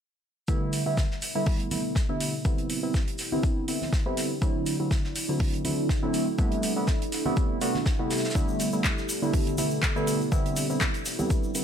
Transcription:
0.48 analog polysynth D3 G3 A3 B3 E4, ambient pad B3 E4 G4 A4 D5, kick, shaker
0.73 open hi-hat, shaker
0.86 analog polysynth D3 G3 A3 B3 E4
0.97 kick, snare, shaker
1.11 snare
1.22 open hi-hat, shaker
1.35 analog polysynth D3 G3 A3 B3 E4
1.46 kick, open hi-hat, high conga
1.60 closed hi-hat
1.71 analog polysynth D3 G3 A3 B3 E4, open hi-hat, high conga, shaker
1.95 kick, snare, shaker
2.09 analog polysynth D3 G3 A3 B3 E4
2.20 open hi-hat, shaker
2.45 analog polysynth D3 G3 B3 C4 E4, ambient pad D4 E4 B4 D5, kick, shaker
2.58 closed hi-hat
2.70 open hi-hat, shaker
2.83 analog polysynth D3 G3 B3 C4 E4
2.94 kick, snare, shaker
3.08 closed hi-hat
3.18 snare, open hi-hat, shaker
3.32 analog polysynth D3 G3 B3 C4 E4, high conga
3.43 kick, shaker
3.68 analog polysynth D3 G3 B3 C4 E4, open hi-hat, shaker
3.82 snare, high conga
3.93 kick, snare, shaker
4.06 analog polysynth D3 G3 B3 C4 E4
4.17 snare, open hi-hat, shaker
4.42 analog polysynth D3 F#3 A3 C4 E4, ambient pad E4 F#4 A4, kick, shaker
4.66 open hi-hat, shaker
4.80 analog polysynth D3 F#3 A3 C4 E4
4.91 kick, snare, shaker
5.04 snare
5.16 open hi-hat, shaker
5.29 analog polysynth D3 F#3 A3 C4 E4
5.40 kick, open hi-hat, high conga
5.54 closed hi-hat
5.65 analog polysynth D3 F#3 A3 C4 E4, open hi-hat, high conga, shaker
5.89 kick, snare, shaker
6.03 analog polysynth D3 F#3 A3 C4 E4
6.14 open hi-hat, shaker
6.38 analog polysynth C3 G3 A3 B3 E4, ambient pad G4 A4 E5, kick, shaker
6.52 closed hi-hat
6.63 open hi-hat, shaker
6.76 analog polysynth C3 G3 A3 B3 E4
6.87 kick, snare, shaker
7.02 closed hi-hat
7.12 snare, open hi-hat, shaker
7.25 analog polysynth C3 G3 A3 B3 E4, high conga
7.37 kick, shaker
7.61 analog polysynth C3 G3 A3 B3 F#4, open hi-hat, shaker
7.74 snare, high conga
7.86 kick, snare, shaker
7.99 analog polysynth C3 G3 A3 B3 E4
8.10 snare, open hi-hat, shaker
8.17 snare, shaker
8.24 snare, shaker
8.30 snare, shaker
8.35 analog polysynth D3 G3 A3 B3 E4, ambient pad B3 A4 D5, kick, shaker
8.48 shaker
8.59 open hi-hat, shaker
8.72 analog polysynth D3 G3 A3 B3 E4, shaker
8.84 kick, snare, clap, shaker
8.98 snare, shaker
9.09 open hi-hat, shaker
9.22 analog polysynth D3 G3 A3 B3 E4, shaker
9.33 kick, open hi-hat, high conga, shaker
9.47 closed hi-hat, shaker
9.58 analog polysynth D3 G3 A3 B3 E4, open hi-hat, high conga, shaker
9.71 shaker
9.82 kick, snare, clap, shaker
9.96 analog polysynth D3 G3 A3 B3 E4, shaker
10.07 open hi-hat, shaker
10.21 shaker
10.32 analog polysynth D3 G3 B3 C4 E4, ambient pad D4 G4 B4 D5, kick, shaker
10.46 closed hi-hat, shaker
10.56 open hi-hat, shaker
10.70 analog polysynth D3 G3 B3 C4 E4, shaker
10.81 kick, snare, clap, shaker
10.94 closed hi-hat, shaker
11.05 snare, open hi-hat, shaker
11.19 analog polysynth D3 G3 B3 C4 E4, high conga, shaker
11.30 kick, shaker
11.43 shaker
11.55 analog polysynth D3 G3 B3 C4 E4, open hi-hat, shaker

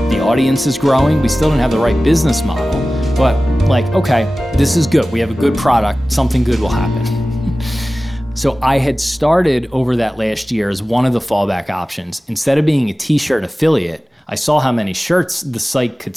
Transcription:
Already playing: grand piano D#3 F3 A#3 F4 A#4
0.00 grand piano D5
0.11 upright bass G1, grand piano D#4 F4 C5, ride
0.56 cross-stick, hi-hat pedal, ride
0.84 grand piano A#4, snare, ride
0.97 upright bass F1, grand piano D#3 G3 A#3 D4 G4 C5, ride
1.01 grand piano D#4
1.28 grand piano C5
1.42 grand piano D4 D#4 A#4, hi-hat pedal, ride
1.70 grand piano D#3 G3 A#3 D5, muted upright bass stroke, ride
1.85 upright bass C2, grand piano A#3 D#4 G4
2.28 grand piano F5, cross-stick, hi-hat pedal, ride
2.56 grand piano G4 A#4 D#5, ride
2.72 upright bass C2, grand piano D3 D#3 F3 A#3, ride
3.02 snare
3.16 grand piano A#4 D5 F5, hi-hat pedal, ride
3.46 grand piano D#3 F3 A#3 D4
3.60 upright bass G2, grand piano F4 A#4 D5, ride
3.92 grand piano C5
4.05 grand piano D#5, cross-stick, hi-hat pedal, ride
4.37 grand piano A#4 C5 F5, muted upright bass stroke, ride
4.52 upright bass F2, grand piano D#3 G3 A#3 D4, ride
5.02 hi-hat pedal, ride
5.37 grand piano D#3 G3 A#3 D4
5.55 upright bass C2, ride
6.11 snare, hi-hat pedal
6.30 snare
6.51 snare
6.65 grand piano A#2
6.69 upright bass A#1, grand piano F3 A3 A#5, kick, crash
6.77 grand piano D4
7.12 cymbal swell

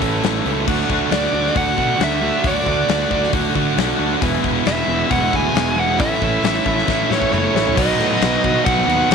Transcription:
Already playing: fingered electric bass A1, overdriven electric guitar A2 E3 A3 C#4 E4
0.01 distorted electric guitar A2 E3 A3 C#4 A4, kick, open hi-hat
0.23 fingered electric bass A1, overdriven electric guitar A2 E4, distorted electric guitar E3 A3 C#4 A4, snare, open hi-hat
0.45 fingered electric bass C#2, distorted electric guitar A3 C#4 A4, open hi-hat
0.67 fingered electric bass D2, distorted electric guitar D3 A3 D4 F#4, kick, crash
0.90 fingered electric bass D2, distorted electric guitar D3 A3 D4 F#4, kick
1.10 fingered electric bass D2, distorted electric guitar D3 A3 D4 F#4, lead electric guitar D5, snare, open hi-hat
1.33 fingered electric bass D2, distorted electric guitar D3 A3 D4 F#4
1.47 snare
1.55 fingered electric bass D2, distorted electric guitar D3 A3 D4 F#4, lead electric guitar F#5, kick, open hi-hat
1.77 fingered electric bass B2, distorted electric guitar D3 A3 D4 F#4, kick
1.99 fingered electric bass D2, distorted electric guitar D3 A3 D4 F#4, snare, open hi-hat
2.04 lead electric guitar E5
2.21 distorted electric guitar D3 A3 D4 F#4
2.44 fingered electric bass D2, distorted electric guitar D3 A3 D4 F#4, lead electric guitar D5, kick, open hi-hat
2.66 fingered electric bass D2, distorted electric guitar D3 A3 D4 F#4, kick
2.89 fingered electric bass D2, distorted electric guitar D3 A3 D4 F#4, snare, open hi-hat
3.11 fingered electric bass D2, distorted electric guitar D3 A3 D4 F#4, kick
3.23 snare
3.33 fingered electric bass D2, distorted electric guitar D3 A3 D4 F#4, kick, open hi-hat
3.55 distorted electric guitar D3 A3 D4 F#4, fingered electric bass D3, kick
3.77 fingered electric bass B1, distorted electric guitar D3 A3 D4 F#4, snare, open hi-hat
3.99 fingered electric bass D2, distorted electric guitar D3 A3 D4 F#4
4.21 fingered electric bass E1, distorted electric guitar E2 B2 E3 G#3 B3 E4, twelve-string acoustic guitar G#4, kick, open hi-hat
4.44 fingered electric bass E1, distorted electric guitar E2 B2 E3 G#3 B3 E4, kick
4.65 fingered electric bass E1, distorted electric guitar E2 B2 E3 G#3 B3 E4, twelve-string acoustic guitar G#4, lead electric guitar E5, snare, open hi-hat
4.87 fingered electric bass E1, distorted electric guitar E2 B2 E3 G#3 B3 E4, twelve-string acoustic guitar G#4
5.10 fingered electric bass E1, distorted electric guitar E2 B2 E3 G#3 B3 E4, twelve-string acoustic guitar G#4, lead electric guitar F#5, kick, open hi-hat
5.32 fingered electric bass D2, distorted electric guitar E2 B2 E3 G#3 B3 E4, twelve-string acoustic guitar G#4, kick
5.36 lead electric guitar G#5
5.54 fingered electric bass E1, distorted electric guitar E2 B2 E3 G#3 B3 E4, twelve-string acoustic guitar G#4, snare, open hi-hat
5.76 distorted electric guitar E2 B2 E3 G#3 B3 E4, lead electric guitar F#5
5.98 fingered electric bass A1, distorted electric guitar A2 E3 A3 C#4 E4, twelve-string acoustic guitar A4, lead electric guitar E5, kick, open hi-hat
6.21 fingered electric bass A1, distorted electric guitar A2 E3 A3 C#4 E4, kick
6.43 fingered electric bass A1, distorted electric guitar A2 E3 A3 C#4 E4, twelve-string acoustic guitar A4, snare, open hi-hat
6.65 fingered electric bass A1, distorted electric guitar A2 E3 A3 C#4 E4, twelve-string acoustic guitar A4, kick
6.79 snare
6.87 fingered electric bass A1, distorted electric guitar A2 E3 A3 C#4 E4, twelve-string acoustic guitar A4, kick, snare
7.10 distorted electric guitar A2 E3 A3 C#4 E4, fingered electric bass A2, twelve-string acoustic guitar A4, lead electric guitar C#5, snare
7.22 kick
7.31 fingered electric bass F#1, distorted electric guitar A2 E3 A3 C#4 E4, twelve-string acoustic guitar A4, lead electric guitar C#5, mid tom
7.54 fingered electric bass A1, distorted electric guitar A2 E3 A3 C#4 E4, snare
7.67 floor tom
7.74 fingered electric bass B1, distorted electric guitar B2 D#3 F#3 B3 D#4 F#4, lead electric guitar D#5, kick, crash
7.79 twelve-string acoustic guitar B4
7.99 fingered electric bass A2, twelve-string acoustic guitar B3 D#4 B4, crash
8.21 fingered electric bass B1, twelve-string acoustic guitar F#3 B3 D#4 B4, snare, crash
8.43 fingered electric bass B2, overdriven electric guitar B2 F#3 B3 D#4 F#4, kick, crash
8.65 fingered electric bass B1, twelve-string acoustic guitar B2 F#3 B3 D#4 B4, lead electric guitar F#5, kick, crash
8.87 fingered electric bass D#2, distorted electric guitar B2 D#3 F#3 B3 D#4 F#4, crash
9.09 fingered electric bass A1, distorted electric guitar B2 D#3 F#3 B3 D#4, lead electric guitar F#5, crash

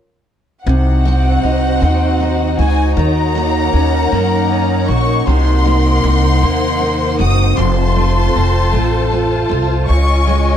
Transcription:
0.64 upright bass C2, steel-string acoustic guitar C3, string section D#4 F#4 C5 F#5, violin section F#5
1.05 steel-string acoustic guitar C4
1.43 upright bass C2, steel-string acoustic guitar D#4
1.81 upright bass D#2, steel-string acoustic guitar C4
2.20 steel-string acoustic guitar D#4
2.58 upright bass C#2, steel-string acoustic guitar F#4, violin section G#5
2.97 upright bass D#2, steel-string acoustic guitar D#3, string section A#4 C#5 F#5, violin section A#5
3.35 steel-string acoustic guitar A#3
3.73 upright bass D#2, steel-string acoustic guitar C#4
4.12 upright bass F#2, steel-string acoustic guitar A#3
4.50 steel-string acoustic guitar C#4
4.88 upright bass A#1, steel-string acoustic guitar F#4, violin section C#6
5.27 upright bass C2, steel-string acoustic guitar C3, string section A#4 C5 F#5, violin section C6
5.65 steel-string acoustic guitar A#3
6.03 upright bass C2, steel-string acoustic guitar C4
6.42 upright bass D#2, steel-string acoustic guitar A#3
6.80 steel-string acoustic guitar C4
7.19 upright bass F#1, steel-string acoustic guitar F#4, violin section D#6
7.57 upright bass F1, steel-string acoustic guitar F2, string section F4 A4 A5, violin section C6
7.96 steel-string acoustic guitar A3
8.36 upright bass F1, steel-string acoustic guitar C4
8.73 upright bass A1, steel-string acoustic guitar A3
9.12 steel-string acoustic guitar C4
9.49 upright bass C2, steel-string acoustic guitar F4
9.88 upright bass C#2, string section C#5 D#5 G#5, violin section C#6
10.27 steel-string acoustic guitar G#3

